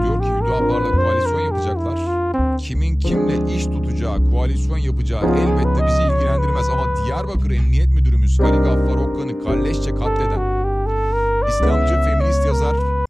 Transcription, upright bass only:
0.00 0.90 A1 medium
0.93 2.33 F2 medium
2.38 2.71 D2 soft
2.74 3.07 C#2 medium
3.08 4.12 D2 medium
4.16 5.19 C2 medium
5.21 7.30 C#2 medium
7.35 9.08 C2 medium
9.11 muted upright bass stroke soft
9.48 11.57 G1 medium
11.60 13.06 C#2 medium

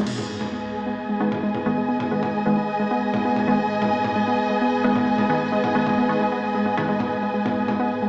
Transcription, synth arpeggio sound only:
0.07 0.10 G#3 medium
0.18 0.22 B3 medium
0.41 0.45 G#3 medium
0.52 0.56 B3 medium
0.75 0.79 G#3 medium
0.86 0.90 B3 medium
1.09 1.13 G#3 medium
1.20 1.24 B3 medium
1.43 1.47 G#3 medium
1.55 1.58 B3 medium
1.77 1.81 G#3 medium
1.89 1.92 B3 medium
2.11 2.15 G#3 medium
2.23 2.26 B3 medium
2.46 2.49 G#3 medium
2.57 2.60 B3 medium
2.80 2.83 G#3 medium
2.91 2.95 B3 medium
3.14 3.17 G#3 medium
3.25 3.29 B3 medium
3.48 3.51 G#3 medium
3.59 3.63 B3 medium
3.82 3.86 G#3 medium
3.93 3.97 B3 medium
4.16 4.20 G#3 medium
4.27 4.31 B3 medium
4.50 4.54 G#3 medium
4.61 4.65 B3 medium
4.84 4.88 G#3 medium
4.96 4.99 B3 medium
5.18 5.22 G#3 medium
5.29 5.33 B3 medium
5.52 5.56 G#3 medium
5.64 5.67 B3 medium
5.87 5.90 G#3 medium
5.98 6.01 B3 medium
6.20 6.24 G#3 medium
6.32 6.35 B3 medium
6.55 6.58 G#3 medium
6.66 6.70 B3 medium
6.89 6.92 G#3 medium
7.00 7.04 B3 medium
7.23 7.26 G#3 medium
7.34 7.38 G#3 medium
7.46 7.55 B3 medium
7.68 7.72 G#3 medium
7.80 7.89 B3 medium
8.02 8.06 G#3 medium

